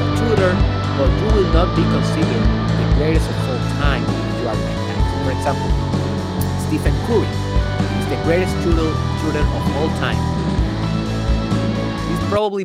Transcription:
Already playing: picked electric bass G1, overdriven electric guitar G2 D3 G3 B3 D4, distorted electric guitar G2 D3 G3 D4, analog synth pad G3 B3 D4 B4 D5, lead electric guitar D5
0.12 picked electric bass G1, distorted electric guitar D3 G3, lead electric guitar F#5
0.35 picked electric bass G1, overdriven electric guitar G2 D3 G3 B3 D4, lead electric guitar E5, snare, crash
0.59 picked electric bass G1, distorted electric guitar D3 G3, overdriven electric guitar B3 D4, kick
0.63 overdriven electric guitar G3
0.82 picked electric bass G1, distorted electric guitar G2 D3 G3, overdriven electric guitar D3 G3 B3, crash
0.86 overdriven electric guitar D4
1.06 picked electric bass G1, lead electric guitar D5, kick, snare
1.27 picked electric bass A1, distorted electric guitar A2 E3 A3, overdriven electric guitar A2 D3 E3 A3, kick, crash
1.31 analog synth pad E3 A3 A4, overdriven electric guitar A3 D4
1.51 picked electric bass A1, distorted electric guitar E3 A3, kick
1.74 picked electric bass A1, distorted electric guitar A2 E3 A3, overdriven electric guitar D3 E3 A3 D4, crash
1.97 picked electric bass A1, distorted electric guitar E3 A3
2.21 picked electric bass A1, overdriven electric guitar A2 D3 E3 A3 D4, snare, crash
2.44 picked electric bass A1, distorted electric guitar E3 A3, overdriven electric guitar E3 A3 D4, kick
2.67 picked electric bass A1, distorted electric guitar A2 E3 A3, overdriven electric guitar D3 E3 A3 D4, crash
2.91 kick, snare
3.13 picked electric bass A1, overdriven electric guitar A2 E3 A3 C#4 E4, distorted electric guitar A2 E3 A3, analog synth pad E3 B3 C#4 A4 C#5, kick, crash
3.38 picked electric bass A1, lead electric guitar E5, open hi-hat
3.52 snare
3.60 picked electric bass A1, distorted electric guitar A2 E3 A3, open hi-hat
3.83 picked electric bass A1, overdriven electric guitar A2 E3 A3 C#4 E4, lead electric guitar E5, kick, open hi-hat
4.06 picked electric bass A1, lead electric guitar C#5, snare, open hi-hat
4.29 distorted electric guitar E3 A3, open hi-hat
4.53 picked electric bass A1, distorted electric guitar A2 E3 A3, lead electric guitar C#5, open hi-hat
4.76 picked electric bass G2, distorted electric guitar E3 A3, lead electric guitar B4, open hi-hat
4.98 picked electric bass F#1, distorted electric guitar F#2 C#3 F#3, overdriven electric guitar F#2 C#3 F#3 A3, lead electric guitar A4, kick, open hi-hat
5.02 analog synth pad F#3 E4 A4, overdriven electric guitar C#4
5.23 picked electric bass F#1, open hi-hat
5.45 picked electric bass F#1, distorted electric guitar F#2 C#3 F#3, open hi-hat
5.69 picked electric bass F#1, overdriven electric guitar F#2 C#3 F#3 A3 C#4, kick, open hi-hat
5.93 picked electric bass F#1, snare, open hi-hat
6.16 distorted electric guitar C#3 F#3, open hi-hat
6.39 picked electric bass F#1, distorted electric guitar F#2 C#3 F#3, open hi-hat
6.62 picked electric bass F#1, distorted electric guitar C#3 F#3, open hi-hat
6.85 picked electric bass G1, distorted electric guitar G2 D3 G3, overdriven electric guitar G2 D3 G3 B3, analog synth pad G3 D4 D5, kick, open hi-hat
6.89 overdriven electric guitar D4, analog synth pad F#4 B4
7.10 picked electric bass G1, lead electric guitar B4, open hi-hat
7.23 snare
7.30 picked electric bass G1, distorted electric guitar G2 D3 G3, open hi-hat
7.56 picked electric bass G1, overdriven electric guitar D3 G3 B3 D4, kick, open hi-hat
7.60 overdriven electric guitar G2, lead electric guitar F#5
7.79 picked electric bass G1, snare, open hi-hat
7.84 lead electric guitar G5
8.01 distorted electric guitar D3 G3, open hi-hat
8.07 lead electric guitar F#5
8.24 picked electric bass G1, distorted electric guitar G2 D3 G3, open hi-hat
8.30 lead electric guitar F#5
8.48 picked electric bass D#2, distorted electric guitar D3 G3, open hi-hat
8.56 lead electric guitar E5
8.70 picked electric bass E1, distorted electric guitar E2 B2 E3, overdriven electric guitar E3 G3 B3 E4, analog synth pad E4, kick, open hi-hat
8.80 lead electric guitar D5
8.93 picked electric bass E1, open hi-hat
9.03 lead electric guitar B4
9.17 picked electric bass E1, distorted electric guitar E2 B2 E3, open hi-hat
9.41 picked electric bass E1, overdriven electric guitar G3 B3 E4, kick, open hi-hat
9.46 overdriven electric guitar E3
9.64 picked electric bass E1, snare, open hi-hat
9.86 distorted electric guitar B2 E3, open hi-hat
10.11 picked electric bass E1, distorted electric guitar E2 B2 E3, open hi-hat
10.34 picked electric bass D2, distorted electric guitar B2 E3, snare
10.48 snare
10.57 picked electric bass A1, overdriven electric guitar A2 E3 A3, distorted electric guitar A2 E3 A3, analog synth pad A3 C#4 C#5, kick, open hi-hat
10.61 overdriven electric guitar C#4 E4
10.80 picked electric bass A1, overdriven electric guitar A2 E3 A3, lead electric guitar E5, open hi-hat
10.94 snare
11.03 distorted electric guitar A2 E3 A3, overdriven electric guitar A2 E3 A3, open hi-hat
11.08 picked electric bass A1
11.27 picked electric bass A1, overdriven electric guitar A2 E3 A3 C#4 E4, lead electric guitar E5, kick, open hi-hat
11.50 picked electric bass A1, overdriven electric guitar A2 E3 A3, lead electric guitar C#5, snare, open hi-hat
11.73 overdriven electric guitar A2 E3 A3, distorted electric guitar A3, open hi-hat
11.77 distorted electric guitar E3
11.95 picked electric bass A1, overdriven electric guitar A2 E3 A3, distorted electric guitar A2 E3 A3, open hi-hat
12.18 picked electric bass G2, overdriven electric guitar A2 E3 A3, distorted electric guitar E3 A3, open hi-hat
12.24 lead electric guitar E5

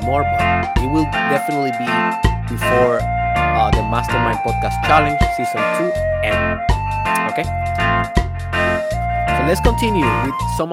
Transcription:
0.02 fingered electric bass F1, flute F5, closed hi-hat
0.39 fingered electric bass F1, clean electric guitar F3 A3 C4 F4, closed hi-hat
0.63 flute G5, cross-stick
0.76 fingered electric bass G1, flute A5, kick, cross-stick, closed hi-hat
0.98 closed hi-hat
1.12 clean electric guitar F3 A3 C4 F4, flute G5, closed hi-hat
1.36 flute F5, muted clean electric guitar stroke, closed hi-hat
1.51 closed hi-hat
1.73 closed hi-hat
1.87 clean electric guitar F3 A3 C4 F4, flute A5, closed hi-hat
2.11 closed hi-hat
2.23 fingered electric bass A1, kick, cross-stick, closed hi-hat
2.47 muted clean electric guitar stroke, closed hi-hat
2.61 clean electric guitar F3 A3 C4 F4, flute D#5, open hi-hat
2.99 fingered electric bass A#1, flute F5, closed hi-hat
3.35 fingered electric bass D2, clean electric guitar F3 A#3 D4 F4, closed hi-hat
3.60 flute G5
3.73 fingered electric bass A#1, flute A5, kick, cross-stick, closed hi-hat
3.95 closed hi-hat
4.08 fingered electric bass A1, clean electric guitar F3 A#3 D4 F4, flute A#5, closed hi-hat
4.33 flute G5, muted clean electric guitar stroke, closed hi-hat
4.48 fingered electric bass A#1, closed hi-hat
4.71 closed hi-hat
4.83 fingered electric bass G1, clean electric guitar F3 A#3 D4 F4, flute F5, closed hi-hat
5.09 closed hi-hat
5.21 kick, cross-stick, closed hi-hat
5.44 closed hi-hat
5.56 clean electric guitar F3 A#3 D4 F4, flute D#5, open hi-hat
5.95 fingered electric bass F1, closed hi-hat
6.30 fingered electric bass F1, clean electric guitar F3 A3 C4 F4, closed hi-hat
6.57 flute F5
6.69 fingered electric bass G1, flute A5, kick, cross-stick, closed hi-hat
6.91 closed hi-hat
7.05 clean electric guitar F3 A3 C4 F4, closed hi-hat
7.28 flute F5, muted clean electric guitar stroke, closed hi-hat
7.44 fingered electric bass F1, flute F5, closed hi-hat
7.66 closed hi-hat
7.78 fingered electric bass A1, clean electric guitar F3 A3 C4 F4, closed hi-hat
8.04 closed hi-hat
8.15 fingered electric bass F1, kick, cross-stick, closed hi-hat
8.39 closed hi-hat
8.53 clean electric guitar F3 A3 C4 F4, flute D#5, open hi-hat
8.91 fingered electric bass A#1, flute F5, closed hi-hat
9.27 fingered electric bass D2, clean electric guitar F3 A#3 D4 F4, closed hi-hat
9.54 flute A5
9.65 fingered electric bass A#1, flute A#5, kick, cross-stick, closed hi-hat
9.87 closed hi-hat
10.01 fingered electric bass A1, clean electric guitar F3 A#3 D4 F4, open hi-hat
10.25 flute C6, muted clean electric guitar stroke, closed hi-hat
10.39 fingered electric bass A#1, flute A#5, closed hi-hat

